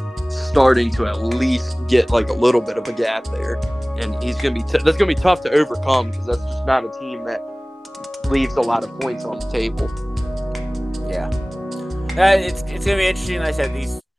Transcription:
Already playing: hammered dulcimer D#3 A#3 C#4 D#4 F#4, analog synth pad F#4 D#5 A#5 D#6
0.17 sub bass D#2, hammered dulcimer D#4, kick, shaker
0.36 shaker
0.54 hammered dulcimer A#3, kick, open hi-hat, shaker
0.60 open hi-hat
0.65 open hi-hat
0.69 open hi-hat
0.74 open hi-hat, shaker
0.83 open hi-hat
0.89 open hi-hat
0.94 hammered dulcimer C#4, kick
1.13 hammered dulcimer D#4, shaker
1.31 hammered dulcimer F#4, finger snap, open hi-hat
1.42 shaker
1.51 open hi-hat, shaker
1.70 hammered dulcimer A#3, shaker
1.89 open hi-hat, shaker
2.08 sub bass C#2, hammered dulcimer C#3 G#4, analog synth pad G#4 C#6, kick, open hi-hat, shaker
2.28 open hi-hat, shaker
2.48 hammered dulcimer D#4, shaker
2.66 open hi-hat
2.85 hammered dulcimer G#4, finger snap, open hi-hat, shaker
3.05 open hi-hat, shaker
3.24 sub bass C#2, hammered dulcimer C#4, shaker
3.44 hammered dulcimer D#4, shaker
3.62 hammered dulcimer C#4, kick, open hi-hat, shaker
3.82 open hi-hat, shaker
4.01 hammered dulcimer D#4, shaker
4.21 shaker
4.40 hammered dulcimer G#4, finger snap, open hi-hat, shaker
4.59 open hi-hat, shaker
4.67 shaker
4.73 shaker
4.78 hammered dulcimer C#4, shaker
4.98 open hi-hat, shaker
5.17 hammered dulcimer C#3 G#4, kick, open hi-hat, shaker
5.36 open hi-hat, shaker
5.55 hammered dulcimer D#4, shaker
5.74 sub bass F#2, open hi-hat, shaker
5.93 hammered dulcimer G#4, finger snap, open hi-hat, shaker
6.13 open hi-hat, shaker
6.31 sub bass C#2, hammered dulcimer D#4, kick, shaker
6.52 shaker
6.70 hammered dulcimer C#4
7.10 hammered dulcimer D#4
7.48 hammered dulcimer G#4
7.85 hammered dulcimer C#4, closed hi-hat
7.95 closed hi-hat
8.04 closed hi-hat
8.14 closed hi-hat
8.23 sub bass F#1, hammered dulcimer F#2 F#4, analog synth pad D#3 F#3 B3 F#4, kick, closed hi-hat, open hi-hat, shaker
8.34 closed hi-hat
8.44 open hi-hat, shaker
8.63 hammered dulcimer B3, shaker
8.82 open hi-hat, shaker
9.01 hammered dulcimer D#4, finger snap, open hi-hat, shaker
9.20 open hi-hat, shaker
9.39 sub bass F#1, hammered dulcimer B3, shaker
9.60 shaker
9.78 hammered dulcimer F#4, kick, open hi-hat, shaker
9.88 shaker
9.97 open hi-hat
10.16 hammered dulcimer D#4, kick, shaker
10.37 shaker
10.55 hammered dulcimer B3, finger snap, open hi-hat, shaker
10.75 open hi-hat, shaker
10.94 hammered dulcimer D#4, shaker
11.13 open hi-hat, shaker
11.32 hammered dulcimer F#2 F#4, kick, open hi-hat, shaker
11.52 open hi-hat, shaker
11.71 hammered dulcimer B3, shaker
11.90 sub bass B1, open hi-hat, shaker
12.09 hammered dulcimer D#4, finger snap, open hi-hat, shaker
12.29 open hi-hat, shaker
12.47 sub bass F#1, hammered dulcimer B3, kick, shaker
12.68 shaker
12.86 hammered dulcimer F#4, kick, open hi-hat, shaker
13.06 open hi-hat, shaker
13.24 sub bass B1, hammered dulcimer D#4, kick, shaker
13.45 shaker
13.62 hammered dulcimer B3, finger snap, open hi-hat, shaker
13.83 open hi-hat, shaker

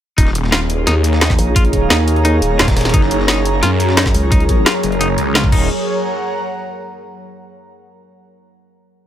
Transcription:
0.18 detuned saw bass D#1, clean electric guitar D#4, ambient pad D#4 A#4 F5, analog synth pad G#4, kick, closed hi-hat
0.27 snare
0.35 detuned saw bass D#1, closed hi-hat
0.44 snare
0.52 clean electric guitar F4, analog synth pad C#5, snare, closed hi-hat
0.63 analog synth pad A#5
0.70 closed hi-hat
0.87 detuned saw bass D#2, clean electric guitar D#4, snare, closed hi-hat
1.04 closed hi-hat
1.13 snare
1.21 clean electric guitar D#4, snare, closed hi-hat, open hi-hat
1.30 kick, snare
1.39 wobble bass A#1, closed hi-hat, open hi-hat
1.56 clean electric guitar F4, kick, closed hi-hat
1.65 closed hi-hat
1.73 kick, closed hi-hat
1.90 wobble bass D#2, clean electric guitar D#4, snare, closed hi-hat
2.08 closed hi-hat
2.16 closed hi-hat
2.25 clean electric guitar D#4, closed hi-hat
2.42 wobble bass D#1, closed hi-hat
2.59 detuned saw bass D#1, clean electric guitar F4, snare, closed hi-hat
2.68 kick, snare, closed hi-hat
2.77 snare, closed hi-hat, open hi-hat
2.81 snare, closed hi-hat
2.85 snare, closed hi-hat
2.89 snare, closed hi-hat
2.94 detuned saw bass F#1, ambient pad F#3 G#4, clean electric guitar D#4, kick, closed hi-hat
3.02 snare
3.11 detuned saw bass F#1, closed hi-hat
3.20 snare
3.28 clean electric guitar D#4, snare, closed hi-hat
3.45 closed hi-hat
3.63 detuned saw bass F#2, clean electric guitar F4, snare, closed hi-hat
3.80 closed hi-hat
3.89 snare
3.97 clean electric guitar D#4, snare, closed hi-hat, open hi-hat
4.06 kick, snare
4.14 wobble bass C#2, closed hi-hat, open hi-hat
4.32 clean electric guitar D#4, kick, closed hi-hat
4.40 closed hi-hat
4.49 kick, closed hi-hat
4.66 clean electric guitar F4, snare, closed hi-hat
4.83 detuned saw bass F#1, closed hi-hat
4.92 closed hi-hat
5.01 clean electric guitar D#4, closed hi-hat
5.18 detuned saw bass C#2, closed hi-hat
5.35 clean electric guitar F4, snare, closed hi-hat
5.44 kick
5.52 detuned saw bass D#1, clean electric guitar D#4, analog synth pad G#4, kick, crash
5.58 analog synth pad C#5
5.80 analog synth pad F#5
5.85 analog synth pad A#5

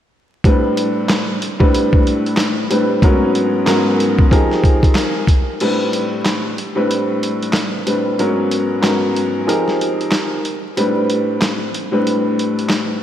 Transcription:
0.44 upright piano A2 G3 C4 D4 B4, kick, closed hi-hat
0.77 closed hi-hat
1.09 snare, clap, closed hi-hat
1.42 closed hi-hat
1.59 upright piano A2 G3 C4 D4 B4, kick
1.75 closed hi-hat
1.93 kick
2.07 closed hi-hat
2.26 closed hi-hat
2.37 snare, clap, closed hi-hat
2.70 upright piano A2 G3 C4 D4 B4, closed hi-hat
3.02 upright piano G#2 F#3 B3 C#4 A#4, kick, closed hi-hat
3.35 closed hi-hat
3.66 upright piano G#2 F#3 B3 C#4 A#4, snare, clap, closed hi-hat
4.00 closed hi-hat
4.18 kick
4.31 upright piano F3 C4 D#4 G4 G#4 A#4, kick, closed hi-hat
4.51 snare
4.64 kick, closed hi-hat
4.83 kick, closed hi-hat
4.95 snare, clap, closed hi-hat
5.27 kick, closed hi-hat
5.60 upright piano A2 G3 C4 D4 B4, closed hi-hat, crash
5.93 closed hi-hat
6.25 snare, clap, closed hi-hat
6.58 closed hi-hat
6.75 upright piano A2 G3 C4 D4 B4
6.91 closed hi-hat
7.23 closed hi-hat
7.43 closed hi-hat
7.53 snare, clap, closed hi-hat
7.86 upright piano A2 G3 C4 D4 B4, closed hi-hat
8.19 upright piano G#2 F#3 B3 C#4 A#4, closed hi-hat
8.52 closed hi-hat
8.81 upright piano G#2 F#3 B3 C#4 A#4, snare, clap, closed hi-hat
9.16 closed hi-hat
9.47 upright piano F3 C4 D#4 G4 G#4 A#4, closed hi-hat
9.68 snare
9.81 closed hi-hat
10.01 closed hi-hat
10.12 snare, clap, closed hi-hat
10.45 closed hi-hat
10.77 upright piano A2 G3 C4 D4 B4, closed hi-hat
11.10 closed hi-hat
11.42 snare, clap, closed hi-hat
11.74 closed hi-hat
11.91 upright piano A2 G3 C4 D4 B4
12.07 closed hi-hat
12.39 closed hi-hat
12.59 closed hi-hat
12.70 snare, clap, closed hi-hat

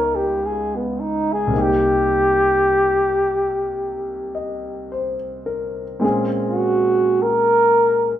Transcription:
Already playing: grand piano C#2 C#3 B3 D#4 F4, flugelhorn A#4
0.15 flugelhorn G4
0.46 flugelhorn G#4
0.76 flugelhorn B3
1.00 flugelhorn D#4
1.33 flugelhorn G#4
1.47 grand piano C2 C3
1.53 grand piano A#3 D#4
1.58 grand piano G4, flugelhorn G4
4.35 grand piano D#5
4.92 grand piano C5
5.46 grand piano A#4
6.00 grand piano A#2 G#3 C4 C#4
6.04 grand piano G#4
6.48 flugelhorn F#4
7.22 flugelhorn A#4

